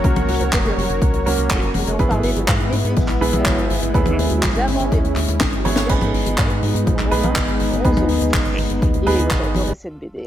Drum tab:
CC |----------------|----------------|----------------|x---------------|
HH |xxoxxxoxxxoxxxox|xxoxxxoxxxoxxxox|xxox-xoxxxoxxxox|xxoxxxoxxxoxxxox|
CP |----x-------x---|----x----x--x---|----x-----x-x---|----x----x--x---|
SD |----------------|----------------|------------o--o|----------------|
T1 |-o------------o-|-o---------o----|-o------------o-|-o---------o----|
BD |o---o---o---o---|o---o---o---o---|o---o---o---o---|o---o---o---o---|

CC |----------------|
HH |xxoxxxoxxxoxxxox|
CP |----x-------x---|
SD |----------------|
T1 |-o------------o-|
BD |o---o---o---o---|